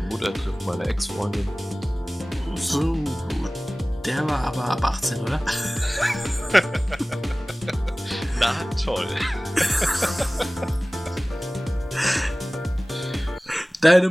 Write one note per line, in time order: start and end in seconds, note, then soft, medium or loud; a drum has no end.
0.00 0.21 G2 medium
0.00 0.21 A#3 medium
0.00 0.21 F4 medium
0.00 0.21 G4 medium
0.00 0.21 A4 medium
0.11 0.21 G2 loud
0.11 closed hi-hat medium
0.11 open hi-hat loud
0.11 tambourine medium
0.23 0.33 G2 medium
0.23 0.45 G2 medium
0.23 0.45 A#3 medium
0.23 0.45 F4 medium
0.23 0.45 G4 medium
0.23 0.45 A#4 medium
0.23 snare soft
0.23 closed hi-hat medium
0.23 tambourine soft
0.23 high conga medium
0.35 0.56 G1 loud
0.35 kick loud
0.35 snare loud
0.35 closed hi-hat medium
0.35 tambourine soft
0.48 0.64 G2 medium
0.48 0.64 A#3 medium
0.48 0.64 F4 medium
0.48 0.64 G4 medium
0.48 0.64 A4 medium
0.48 tambourine soft
0.60 0.71 G2 medium
0.60 open hi-hat medium
0.60 tambourine medium
0.73 0.82 G2 medium
0.73 0.89 G2 medium
0.73 0.89 A#3 medium
0.73 0.89 F4 medium
0.73 0.89 G4 medium
0.73 0.89 A4 loud
0.73 closed hi-hat medium
0.73 tambourine soft
0.85 0.95 G1 medium
0.85 kick loud
0.85 closed hi-hat medium
0.85 tambourine soft
0.98 snare soft
0.98 tambourine soft
0.98 high conga medium
1.09 1.35 G2 medium
1.09 1.20 G2 medium
1.09 1.35 A#3 medium
1.09 1.35 F4 medium
1.09 1.35 G4 medium
1.09 1.35 A4 medium
1.09 snare soft
1.09 closed hi-hat medium
1.09 open hi-hat loud
1.09 tambourine medium
1.22 1.32 G2 medium
1.22 closed hi-hat soft
1.22 closed hi-hat medium
1.22 tambourine soft
1.33 1.44 G1 loud
1.33 kick loud
1.33 snare loud
1.33 closed hi-hat medium
1.33 tambourine medium
1.33 high conga medium
1.46 1.80 G2 medium
1.46 1.80 A#3 medium
1.46 1.80 F4 medium
1.46 1.80 G4 medium
1.46 1.80 A4 loud
1.46 tambourine soft
1.58 1.69 G2 medium
1.58 closed hi-hat medium
1.58 open hi-hat medium
1.58 tambourine medium
1.71 1.81 G2 loud
1.71 closed hi-hat medium
1.71 tambourine soft
1.71 high conga medium
1.82 2.03 F1 loud
1.82 2.17 F3 medium
1.82 2.17 C4 medium
1.82 2.17 E4 medium
1.82 2.17 F4 medium
1.82 2.17 A4 medium
1.82 kick loud
1.82 closed hi-hat medium
1.82 tambourine medium
1.96 tambourine soft
2.07 2.18 F2 medium
2.07 closed hi-hat medium
2.07 open hi-hat loud
2.07 tambourine medium
2.20 2.30 F2 medium
2.20 2.42 F3 medium
2.20 2.42 C4 medium
2.20 2.42 E4 medium
2.20 2.42 F4 medium
2.20 2.42 C5 medium
2.20 snare soft
2.20 closed hi-hat medium
2.20 tambourine soft
2.20 high conga loud
2.31 2.52 F1 loud
2.31 kick loud
2.31 snare loud
2.31 closed hi-hat medium
2.31 tambourine medium
2.45 2.61 F3 medium
2.45 2.61 C4 medium
2.45 2.61 E4 medium
2.45 2.61 F4 medium
2.45 2.61 A4 medium
2.45 tambourine soft
2.56 2.67 F2 medium
2.56 snare medium
2.56 closed hi-hat medium
2.56 open hi-hat medium
2.56 tambourine loud
2.56 high conga medium
2.70 2.79 F2 medium
2.70 2.85 F3 medium
2.70 2.85 C4 medium
2.70 2.85 E4 medium
2.70 2.85 F4 medium
2.70 2.85 A4 loud
2.70 closed hi-hat medium
2.70 tambourine soft
2.81 2.92 F1 medium
2.81 kick loud
2.81 closed hi-hat medium
2.81 tambourine medium
2.94 snare soft
2.94 tambourine soft
2.94 high conga medium
3.06 3.16 F2 medium
3.06 3.32 F3 medium
3.06 3.32 C4 medium
3.06 3.32 E4 medium
3.06 3.32 F4 medium
3.06 3.32 A4 medium
3.06 closed hi-hat medium
3.06 open hi-hat loud
3.06 tambourine loud
3.19 3.28 F2 medium
3.19 closed hi-hat medium
3.19 tambourine soft
3.30 3.41 F1 loud
3.30 kick loud
3.30 snare loud
3.30 closed hi-hat medium
3.30 tambourine soft
3.30 high conga medium
3.43 3.77 C3 medium
3.43 3.77 C4 medium
3.43 3.77 D4 medium
3.43 3.77 F4 medium
3.43 3.77 A#4 loud
3.43 snare soft
3.43 tambourine soft
3.55 3.66 C3 medium
3.55 closed hi-hat medium
3.55 open hi-hat loud
3.55 tambourine medium
3.67 3.77 C3 loud
3.67 snare medium
3.67 closed hi-hat medium
3.67 tambourine soft
3.67 high conga loud
3.79 4.00 C2 loud
3.79 4.14 C3 medium
3.79 4.14 C4 medium
3.79 4.14 D4 medium
3.79 4.14 F4 medium
3.79 4.14 A#4 medium
3.79 kick loud
3.79 closed hi-hat medium
3.79 tambourine medium
3.92 tambourine soft
4.04 4.15 C3 loud
4.04 closed hi-hat medium
4.04 open hi-hat loud
4.04 tambourine loud
4.17 4.27 C3 medium
4.17 4.39 C3 medium
4.17 4.39 C4 medium
4.17 4.39 D4 medium
4.17 4.39 F4 medium
4.17 4.39 C5 medium
4.17 snare soft
4.17 closed hi-hat medium
4.17 tambourine soft
4.17 high conga loud
4.28 4.49 C2 loud
4.28 kick loud
4.28 snare loud
4.28 closed hi-hat medium
4.28 tambourine medium
4.42 4.58 C3 medium
4.42 4.58 C4 medium
4.42 4.58 D4 medium
4.42 4.58 F4 medium
4.42 4.58 A#4 medium
4.42 tambourine soft
4.53 4.64 C3 medium
4.53 closed hi-hat medium
4.53 open hi-hat loud
4.53 tambourine medium
4.53 high conga medium
4.66 4.76 C3 medium
4.66 4.82 C3 medium
4.66 4.82 C4 medium
4.66 4.82 D4 medium
4.66 4.82 F4 medium
4.66 4.82 A#4 loud
4.66 closed hi-hat medium
4.66 tambourine soft
4.78 4.89 C2 medium
4.78 kick loud
4.78 closed hi-hat medium
4.78 tambourine soft
4.91 snare soft
4.91 tambourine soft
4.91 high conga medium
5.03 5.13 C3 medium
5.03 5.29 C3 medium
5.03 5.29 C4 medium
5.03 5.29 D4 medium
5.03 5.29 F4 medium
5.03 5.29 A#4 medium
5.03 snare soft
5.03 closed hi-hat medium
5.03 open hi-hat loud
5.03 tambourine medium
5.16 5.25 C3 loud
5.16 closed hi-hat medium
5.16 closed hi-hat soft
5.16 tambourine soft
5.27 5.38 C2 loud
5.27 kick loud
5.27 snare loud
5.27 closed hi-hat medium
5.27 closed hi-hat soft
5.27 tambourine medium
5.27 high conga medium
5.40 5.74 A#2 medium
5.40 5.74 A#3 medium
5.40 5.74 D4 medium
5.40 5.74 F4 medium
5.40 5.74 A4 loud
5.40 tambourine soft
5.52 5.62 A#2 medium
5.52 closed hi-hat medium
5.52 open hi-hat loud
5.52 tambourine medium
5.64 5.74 A#2 loud
5.64 closed hi-hat medium
5.64 tambourine soft
5.64 high conga loud
5.76 5.97 A#1 loud
5.76 6.11 A#2 medium
5.76 6.11 A#3 medium
5.76 6.11 D4 medium
5.76 6.11 F4 medium
5.76 6.11 A4 medium
5.76 kick loud
5.76 closed hi-hat medium
5.76 tambourine medium
5.89 tambourine soft
6.01 6.12 A#2 loud
6.01 closed hi-hat medium
6.01 open hi-hat loud
6.01 tambourine medium
6.14 6.23 A#2 medium
6.14 6.35 A#2 medium
6.14 6.35 A#3 medium
6.14 6.35 D4 medium
6.14 6.35 F4 medium
6.14 6.35 A#4 medium
6.14 snare soft
6.14 closed hi-hat medium
6.14 tambourine soft
6.14 high conga medium
6.25 6.46 A#1 loud
6.25 kick loud
6.25 snare loud
6.25 closed hi-hat medium
6.25 tambourine medium
6.38 6.54 A#2 medium
6.38 6.54 A#3 medium
6.38 6.54 D4 medium
6.38 6.54 F4 medium
6.38 6.54 A4 medium
6.38 tambourine soft
6.50 6.61 A#2 medium
6.50 snare medium
6.50 closed hi-hat medium
6.50 open hi-hat medium
6.50 tambourine medium
6.63 6.73 A#2 medium
6.63 6.79 A#2 medium
6.63 6.79 A#3 medium
6.63 6.79 D4 medium
6.63 6.79 F4 medium
6.63 6.79 A4 loud
6.63 closed hi-hat medium
6.63 tambourine soft
6.75 6.85 A#1 medium
6.75 kick loud
6.75 closed hi-hat medium
6.75 closed hi-hat soft
6.75 tambourine medium
6.88 snare soft
6.88 tambourine soft
6.88 high conga medium
6.99 7.10 A#2 medium
6.99 closed hi-hat medium
6.99 open hi-hat loud
6.99 tambourine medium
7.12 7.22 A#2 medium
7.12 7.21 A#2 medium
7.12 7.21 A#3 medium
7.12 7.21 D4 medium
7.12 7.21 F4 medium
7.12 7.21 A#4 medium
7.12 closed hi-hat medium
7.12 tambourine soft
7.24 7.34 A#1 loud
7.24 7.41 A#2 medium
7.24 7.41 A#3 medium
7.24 7.41 D4 medium
7.24 7.41 F4 medium
7.24 7.41 A4 loud
7.24 kick loud
7.24 snare loud
7.24 closed hi-hat medium
7.24 closed hi-hat soft
7.24 tambourine soft
7.24 high conga medium
7.37 snare soft
7.37 tambourine soft
7.48 7.59 A#2 medium
7.48 closed hi-hat medium
7.48 open hi-hat loud
7.48 tambourine loud
7.61 7.71 A#2 loud
7.61 snare medium
7.61 closed hi-hat medium
7.61 tambourine soft
7.61 high conga medium
7.73 7.93 G1 loud
7.73 8.08 G2 medium
7.73 8.08 A#3 medium
7.73 8.08 F4 medium
7.73 8.08 G4 medium
7.73 8.08 A4 medium
7.73 kick loud
7.73 closed hi-hat medium
7.73 closed hi-hat soft
7.73 tambourine medium
7.73 cabasa soft
7.86 tambourine soft
7.86 cabasa soft
7.97 8.08 G2 loud
7.97 closed hi-hat medium
7.97 open hi-hat loud
7.97 tambourine medium
7.97 cabasa medium
8.11 8.32 G2 medium
8.11 8.20 G2 medium
8.11 8.32 A#3 medium
8.11 8.32 F4 medium
8.11 8.32 G4 medium
8.11 8.32 A#4 medium
8.11 snare soft
8.11 closed hi-hat medium
8.11 tambourine soft
8.11 high conga medium
8.11 cabasa soft
8.22 8.43 G1 loud
8.22 kick loud
8.22 snare loud
8.22 closed hi-hat medium
8.22 tambourine soft
8.22 cabasa soft
8.35 8.51 G2 medium
8.35 8.51 A#3 medium
8.35 8.51 F4 medium
8.35 8.51 G4 medium
8.35 8.51 A4 medium
8.35 tambourine soft
8.35 cabasa soft
8.47 8.57 G2 medium
8.47 open hi-hat medium
8.47 tambourine medium
8.47 high conga medium
8.47 cabasa medium
8.60 8.69 G2 medium
8.60 8.76 G2 medium
8.60 8.76 A#3 medium
8.60 8.76 F4 medium
8.60 8.76 G4 medium
8.60 8.76 A4 loud
8.60 closed hi-hat medium
8.60 tambourine soft
8.60 cabasa soft
8.71 8.82 G1 medium
8.71 kick loud
8.71 closed hi-hat soft
8.71 closed hi-hat medium
8.71 tambourine medium
8.71 cabasa soft
8.84 snare soft
8.84 tambourine soft
8.84 high conga medium
8.84 cabasa soft
8.96 9.07 G2 loud
8.96 9.22 G2 medium
8.96 9.22 A#3 medium
8.96 9.22 F4 medium
8.96 9.22 G4 medium
8.96 9.22 A4 medium
8.96 snare soft
8.96 closed hi-hat medium
8.96 open hi-hat loud
8.96 tambourine medium
8.96 cabasa medium
9.09 9.18 G2 medium
9.09 closed hi-hat medium
9.09 closed hi-hat soft
9.09 tambourine soft
9.09 cabasa soft
9.20 9.31 G1 medium
9.20 kick loud
9.20 snare loud
9.20 closed hi-hat medium
9.20 closed hi-hat soft
9.20 tambourine soft
9.20 high conga medium
9.20 cabasa soft
9.34 9.67 G2 medium
9.34 9.67 A#3 medium
9.34 9.67 F4 medium
9.34 9.67 G4 medium
9.34 9.67 A4 loud
9.34 tambourine soft
9.34 cabasa soft
9.45 9.56 G2 medium
9.45 closed hi-hat medium
9.45 open hi-hat medium
9.45 tambourine medium
9.45 cabasa medium
9.58 9.68 G2 loud
9.58 closed hi-hat medium
9.58 tambourine soft
9.58 high conga medium
9.58 cabasa soft
9.69 9.90 F1 loud
9.69 10.04 F3 medium
9.69 10.04 C4 medium
9.69 10.04 E4 medium
9.69 10.04 F4 medium
9.69 10.04 A4 medium
9.69 kick loud
9.69 closed hi-hat medium
9.69 tambourine medium
9.69 cabasa soft
9.83 tambourine soft
9.83 cabasa soft
9.94 10.05 F2 loud
9.94 closed hi-hat medium
9.94 open hi-hat loud
9.94 tambourine medium
9.94 cabasa medium
10.07 10.17 F2 medium
10.07 10.29 F3 medium
10.07 10.29 C4 medium
10.07 10.29 E4 medium
10.07 10.29 F4 medium
10.07 10.29 C5 medium
10.07 snare soft
10.07 closed hi-hat medium
10.07 tambourine soft
10.07 high conga medium
10.07 cabasa soft
10.19 10.39 F1 loud
10.19 kick loud
10.19 snare loud
10.19 closed hi-hat medium
10.19 tambourine soft
10.19 cabasa soft
10.32 10.48 F3 medium
10.32 10.48 C4 medium
10.32 10.48 E4 medium
10.32 10.48 F4 medium
10.32 10.48 A4 medium
10.32 tambourine soft
10.32 cabasa soft
10.43 10.54 F2 medium
10.43 snare medium
10.43 closed hi-hat medium
10.43 open hi-hat medium
10.43 tambourine medium
10.43 cabasa medium
10.56 10.66 F2 medium
10.56 10.72 F3 medium
10.56 10.72 C4 medium
10.56 10.72 E4 medium
10.56 10.72 F4 medium
10.56 10.72 A4 loud
10.56 closed hi-hat medium
10.56 tambourine soft
10.56 cabasa soft
10.68 10.79 F1 medium
10.68 kick loud
10.68 closed hi-hat medium
10.68 tambourine medium
10.68 cabasa soft
10.81 snare soft
10.81 tambourine soft
10.81 high conga medium
10.81 cabasa soft
10.93 11.03 F2 medium
10.93 11.19 F3 medium
10.93 11.19 C4 medium
10.93 11.19 E4 medium
10.93 11.19 F4 medium
10.93 11.19 A4 medium
10.93 closed hi-hat medium
10.93 open hi-hat loud
10.93 tambourine medium
10.93 cabasa medium
11.06 11.15 F2 loud
11.06 closed hi-hat medium
11.06 tambourine soft
11.06 cabasa soft
11.17 11.28 F1 loud
11.17 kick loud
11.17 snare loud
11.17 closed hi-hat medium
11.17 tambourine soft
11.17 high conga medium
11.17 cabasa soft
11.30 11.64 C3 medium
11.30 11.64 C4 medium
11.30 11.64 D4 medium
11.30 11.64 F4 medium
11.30 11.64 A#4 loud
11.30 snare soft
11.30 tambourine soft
11.30 cabasa soft
11.42 11.52 C3 medium
11.42 closed hi-hat medium
11.42 open hi-hat medium
11.42 tambourine medium
11.42 cabasa medium
11.55 11.64 C3 loud
11.55 snare medium
11.55 closed hi-hat medium
11.55 tambourine soft
11.55 high conga medium
11.55 cabasa soft
11.67 11.87 C2 loud
11.67 12.01 C3 medium
11.67 12.01 C4 medium
11.67 12.01 D4 medium
11.67 12.01 F4 medium
11.67 12.01 A#4 medium
11.67 kick loud
11.67 closed hi-hat medium
11.67 tambourine soft
11.67 cabasa soft
11.80 tambourine soft
11.80 cabasa soft
11.91 12.02 C3 loud
11.91 closed hi-hat medium
11.91 open hi-hat loud
11.91 tambourine medium
11.91 cabasa medium
12.04 12.14 C3 medium
12.04 12.26 C3 medium
12.04 12.26 C4 medium
12.04 12.26 D4 medium
12.04 12.26 F4 medium
12.04 12.26 C5 medium
12.04 snare soft
12.04 closed hi-hat medium
12.04 tambourine soft
12.04 high conga medium
12.04 cabasa soft
12.15 12.36 C2 loud
12.15 kick loud
12.15 snare loud
12.15 closed hi-hat medium
12.15 tambourine soft
12.15 cabasa soft
12.29 12.44 C3 medium
12.29 12.44 C4 medium
12.29 12.44 D4 medium
12.29 12.44 F4 medium
12.29 12.44 A#4 medium
12.29 tambourine soft
12.29 cabasa soft
12.40 12.51 C3 medium
12.40 closed hi-hat medium
12.40 open hi-hat medium
12.40 tambourine medium
12.40 high conga medium
12.40 cabasa medium
12.53 12.69 C3 medium
12.53 12.63 C3 medium
12.53 12.69 C4 medium
12.53 12.69 D4 medium
12.53 12.69 F4 medium
12.53 12.69 A#4 loud
12.53 closed hi-hat medium
12.53 tambourine soft
12.53 cabasa soft
12.65 12.75 C2 medium
12.65 kick loud
12.65 closed hi-hat medium
12.65 tambourine soft
12.65 cabasa soft
12.78 snare soft
12.78 tambourine soft
12.78 high conga medium
12.78 cabasa soft
12.89 13.00 C3 loud
12.89 13.15 C3 medium
12.89 13.15 C4 medium
12.89 13.15 D4 medium
12.89 13.15 F4 medium
12.89 13.15 A#4 medium
12.89 snare soft
12.89 closed hi-hat medium
12.89 open hi-hat loud
12.89 tambourine medium
12.89 cabasa medium
13.02 13.12 C3 loud
13.02 closed hi-hat soft
13.02 closed hi-hat medium
13.02 tambourine soft
13.02 cabasa soft
13.14 13.25 C2 loud
13.14 kick loud
13.14 snare loud
13.14 closed hi-hat medium
13.14 tambourine medium
13.14 high conga medium
13.14 cabasa soft
13.27 13.38 A#2 medium
13.27 13.38 A#3 medium
13.27 13.38 D4 medium
13.27 13.38 F4 medium
13.27 13.38 A4 loud
13.27 tambourine soft
13.27 cabasa soft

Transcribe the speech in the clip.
Mutter trifft meine Ex-Freundin. So, der war aber ab 18, oder? Na toll. Deine